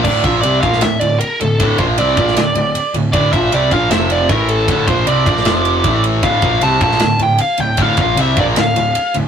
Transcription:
<<
  \new Staff \with { instrumentName = "Lead electric guitar" } { \time 4/4 \key d \minor \tempo 4 = 155 d''8 e''8 d''8 f''8 e''8 d''8 bes'8 a'8~ | a'8 c''8 d''2~ d''8 r8 | d''8 e''8 d''8 f''8 e''8 d''8 bes'8 a'8~ | a'8 c''8 d''2~ d''8 r8 |
f''4 a''8 a''4 g''8 f''8 g''8 | f''8 f''8 e''8 d''8 f''4. r8 | }
  \new Staff \with { instrumentName = "Overdriven electric guitar" } { \clef bass \time 4/4 \key d \minor <d, a, d>8 <bes, f bes>8 <c g c'>8 <bes, f bes>8 <d, a,>8 <d, a,>8 r8 <d, a,>8 | <d, a, d>8 <bes, f bes>8 <c g c'>8 <bes, f bes>8 <d, a,>8 <d, a,>8 r8 <d, a,>8 | <d, a, d>8 <bes, f bes>8 <c g c'>8 <bes, f bes>8 <f, c f>4 <a, e a>4 | <d, a, d>8 <bes, f bes>8 <c g c'>8 <bes, f bes>8 <f, c f>4 <a, e a>4 |
<d, a, d>8 <bes, f bes>8 <c g c'>8 <bes, f bes>8 <d, a,>8 <d, a,>8 r8 <d, a,>8 | <d, a, d>8 <bes, f bes>8 <c g c'>8 <bes, f bes>8 <d, a,>8 <d, a,>8 r8 <d, a,>8 | }
  \new Staff \with { instrumentName = "Overdriven electric guitar" } { \clef bass \time 4/4 \key d \minor <d, a, d>8 <bes, f bes>8 <c g c'>8 <bes, f bes>8 <d, a,>8 <d, a,>8 r8 <d, a,>8 | <d, a, d>8 <bes, f bes>8 <c g c'>8 <bes, f bes>8 <d, a,>8 <d, a,>8 r8 <d, a,>8 | <d, a, d>8 <bes, f bes>8 <c g c'>8 <bes, f bes>8 <f, c f>4 <a, e a>4 | <d, a, d>8 <bes, f bes>8 <c g c'>8 <bes, f bes>8 <f, c f>4 <a, e a>4 |
<d, a, d>8 <bes, f bes>8 <c g c'>8 <bes, f bes>8 <d, a,>8 <d, a,>8 r8 <d, a,>8 | <d, a, d>8 <bes, f bes>8 <c g c'>8 <bes, f bes>8 <d, a,>8 <d, a,>8 r8 <d, a,>8 | }
  \new Staff \with { instrumentName = "Picked electric bass" } { \clef bass \time 4/4 \key d \minor d,,8 bes,,8 c,8 bes,,8 d,,8 d,,8 r8 d,,8 | d,,8 bes,,8 c,8 bes,,8 d,,8 d,,8 r8 d,,8 | d,,8 bes,,8 c,8 bes,,8 f,,4 a,,4 | d,,8 bes,,8 c,8 bes,,8 f,,4 a,,4 |
d,,8 bes,,8 c,8 bes,,8 d,,8 d,,8 r8 d,,8 | d,,8 bes,,8 c,8 bes,,8 d,,8 d,,8 r8 d,,8 | }
  \new DrumStaff \with { instrumentName = "Drums" } \drummode { \time 4/4 <cymc bd>8 <bd cymr>8 cymr8 <bd cymr>16 sn16 <cymr sn>8 cymr8 cymr8 cymr8 | <bd cymr>8 <bd cymr>8 cymr8 <bd cymr>16 sn16 <cymr sn>8 cymr8 cymr8 cymr8 | <bd cymr>8 <bd cymr>8 cymr8 <bd cymr>8 <cymr sn>8 cymr8 <bd cymr>8 cymr8 | <bd cymr>8 <bd cymr>8 cymr8 <bd cymr>16 sn16 <cymr sn>8 cymr8 <bd cymr>8 cymr8 |
<bd cymr>8 <bd cymr>8 cymr8 <bd cymr>16 sn16 <cymr sn>8 cymr8 cymr8 cymr8 | <bd cymr>8 <bd cymr>8 cymr8 <bd cymr>8 <cymr sn>8 cymr8 cymr8 cymr8 | }
>>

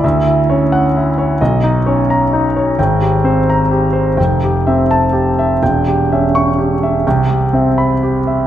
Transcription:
<<
  \new Staff \with { instrumentName = "Grand piano" } { \time 6/8 \key e \dorian \tempo 4. = 42 << { r8. fis''8 r4 ais''8 r16 | r8. ais''8 r4 a''8 r16 | r8. cis'''8 r4 b''8 r16 | } \\ { e''16 e'16 cis''8 e'16 cis''16 dis''16 dis'16 cis''8 dis'16 cis''16 | g''16 g'16 bis'8 g'16 bis'16 g''16 g'16 e''8 g'16 e''16 | g''16 g'16 e''8 g'16 e''16 g''16 g'16 e''8 g'16 e''16 | } >> }
  \new Staff \with { instrumentName = "Grand piano" } { \clef bass \time 6/8 \key e \dorian d,8 cis'8 r8 b,,8 cis'8 r8 | gis,,8 bis8 r8 f,,8 c'8 r8 | e,,8 cis'8 r8 c,8 c'8 r8 | }
>>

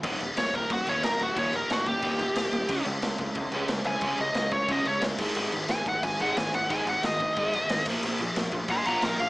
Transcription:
<<
  \new Staff \with { instrumentName = "Lead electric guitar" } { \time 4/4 \key aes \major \tempo 4 = 180 r4 des''8 bes'8 ges'8 des''8 bes'8 ges'8 | des''8 bes'8 ges'8 g'2~ g'8~ | g'8 r2. aes''8~ | aes''8 ees''8 ees''8 des''8 ees''8 des''8 r4 |
r4 aes''8 ges''8 aes''8 ges''8 aes''8 ges''8 | aes''8 ges''8 ees''2~ ees''8 r8 | r2 <aes'' c'''>8 <ges'' bes''>8 <bes' g''>8 f''8 | }
  \new Staff \with { instrumentName = "Overdriven electric guitar" } { \clef bass \time 4/4 \key aes \major <ees, bes, ees>8 <ees, bes,>8 <ees, bes,>8 <ees, bes,>8 <ees, bes,>8 <ees, bes, ees>8 <ees, bes,>8 <ees, bes,>8 | <ees, bes, ees>8 <ees, bes,>8 <ees, bes,>8 <ees, bes,>8 <ees, bes, ees>8 <ees, bes,>8 <ees, bes,>8 <ees, bes,>8 | <des aes des'>8 <des aes>8 <des aes>8 <des aes>8 <des aes>8 <des aes des'>8 <des aes>8 <des aes>8 | <des aes des'>8 <des aes>8 <des aes>8 <des aes>8 <des aes des'>8 <des aes>8 <des aes>8 <aes, ees aes>8 |
<aes, ees aes>8 <aes, ees>8 <aes, ees>8 <aes, ees>8 <aes, ees>8 <aes, ees aes>8 <aes, ees>8 <aes, ees>8 | <aes, ees aes>8 <aes, ees>8 <aes, ees>8 <aes, ees>8 <aes, ees aes>8 <aes, ees>8 <aes, ees>8 <bes, f bes>8 | <bes, f bes>8 <bes, f>8 <bes, f>8 <bes, f>8 <bes, f>8 <bes, f bes>8 <bes, f>8 <bes, f>8 | }
  \new Staff \with { instrumentName = "Picked electric bass" } { \clef bass \time 4/4 \key aes \major ees,,8 ees,,8 ees,,8 ees,,8 ees,,8 ees,,8 ees,,8 ees,,8 | ees,,8 ees,,8 ees,,4 ees,,8 ees,,8 ees,,8 ees,,8 | des,8 des,8 des,8 des,8 des,8 des,8 des,8 des,8 | des,8 des,8 des,4 des,8 des,8 des,8 aes,,8 |
aes,,8 aes,,8 aes,,8 aes,,8 aes,,8 aes,,8 aes,,8 aes,,8 | aes,,8 aes,,8 aes,,4 aes,,8 aes,,8 aes,,8 bes,,8 | bes,,8 bes,,8 bes,,8 bes,,8 bes,,8 bes,,8 bes,,8 bes,,8 | }
  \new DrumStaff \with { instrumentName = "Drums" } \drummode { \time 4/4 <cymc bd>8 cymc8 <cymc sn>8 <cymc bd>8 <cymc bd>8 cymc8 <cymc sn>8 cymc8 | <cymc bd>8 cymc8 <cymc sn>8 <cymc bd>8 <cymc bd>8 cymc8 <cymc sn>8 cymc8 | <cymc bd>8 cymc8 <cymc sn>8 <cymc bd>8 <cymc bd>8 cymc8 <cymc sn>8 cymc8 | <cymc bd>8 cymc8 <cymc sn>8 <cymc bd>8 <cymc bd>8 cymc8 <cymc sn>8 <cymc bd>8 |
cymc8 cymc8 <cymc sn>8 <cymc bd>8 <cymc bd>8 cymc8 <cymc sn>8 cymc8 | <cymc bd>8 cymc8 <cymc sn>8 <cymc bd>8 <cymc bd>8 cymc8 <cymc sn>8 <cymc bd>8 | cymc8 cymc8 <cymc sn>8 <cymc bd>8 <cymc bd>8 cymc8 <cymc sn>8 cymc8 | }
>>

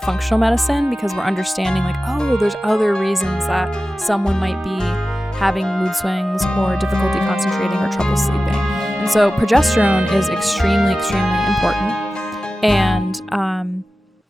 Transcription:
<<
  \new Staff \with { instrumentName = "Cavaquinho" } { \time 3/4 \key aes \major \tempo 4 = 114 <g' c'' ees'' g''>4 <g' c'' ees'' g''>4 <g' c'' ees'' g''>8 <c'' ees'' g''>8 | <f' des'' f'' aes''>4 <f' des'' f'' aes''>8 <des'' f'' aes''>8 <f' des'' f'' aes''>8 <des'' f'' aes''>8 | <aes' bes' ees'' aes''>4 <aes' bes' ees'' aes''>8 <bes' ees'' aes''>8 <g' bes' ees'' g''>4 | <ees' aes' c'' ees''>4 <ees' aes' c'' ees''>8 <aes' c'' ees''>8 <ees' aes' c'' ees''>4 |
<ees' g' c'' ees''>4 <ees' g' c'' ees''>8 <g' c'' ees''>8 <ees' g' c'' ees''>8 <g' c'' ees''>8 | <f' aes' des'' f''>4 <f' aes' des'' f''>8 <aes' des'' f''>8 <f' aes' des'' f''>4 | <aes' bes' ees'' aes''>4 <aes' bes' ees'' aes''>8 <bes' ees'' aes''>8 <g' bes' ees'' g''>8 <bes' ees'' g''>8 | <aes' c'' ees'' aes''>4 <aes' c'' ees'' aes''>8 <c'' ees'' aes''>8 <aes' c'' ees'' aes''>8 <c'' ees'' aes''>8 |
<aes' c'' ees'' aes''>8 r2 r8 | }
  \new Staff \with { instrumentName = "Trumpet" } { \time 3/4 \key aes \major r2. | r2 des''4 | aes'4 g'32 aes'32 g'16 f'8 g'4 | aes'8 bes'8 c''8 f''4 ees''8~ |
ees''4 des''8 c''8 bes'4 | aes'4 r8 ees''4 des''8 | ees''4 ees''4 \tuplet 3/2 { f''4 ees''8 } | aes''2 r4 |
aes''8 r2 r8 | }
  \new Staff \with { instrumentName = "Violin section" } { \time 3/4 \key aes \major << { r2. | r2. | r2. | r2. |
<c' ees''>2. | <des' f''>2. | <ees' bes'>2. | <aes c''>2. |
<aes ees' c''>8 r2 r8 | } \\ { r2. | r2. | r2. | r2. |
g'2. | aes'2. | aes'2 g'4 | r2. |
r2. | } >> }
  \new Staff \with { instrumentName = "Trumpet" } { \time 3/4 \key aes \major ees'2. | f'4 bes'4 aes'8 g'8 | f'4. r8 ees'4 | f'4 ees'8 ees'4 r8 |
g'2. | aes'2. | c''4. r8 bes'4 | aes'4 ees'4. r8 |
ees'8 r2 r8 | }
  \new Staff \with { instrumentName = "Harp" } { \clef bass \time 3/4 \key aes \major r2. | r2. | r2. | r2. |
g8 g8 g8 g8 g''8 g'8 | aes8 aes8 aes8 aes8 aes''8 aes'8 | aes8 aes8 aes8 aes8 g''8 g'8 | aes8 aes8 aes8 aes8 aes''8 aes'8 |
<aes c' ees' aes'>8 r2 r8 | }
  \new Staff \with { instrumentName = "Upright bass" } { \clef bass \time 3/4 \key aes \major c,2 r4 | des,2 r4 | ees,2 ees,4 | aes,,2 r4 |
c,2 r4 | des,2 r4 | ees,2 ees,4 | aes,,2 r4 |
aes,,8 r2 r8 | }
>>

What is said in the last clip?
functional medicine because we're understanding like oh there's other reasons that someone might be having mood swings or difficulty concentrating or trouble sleeping and so progesterone is extremely extremely important and um,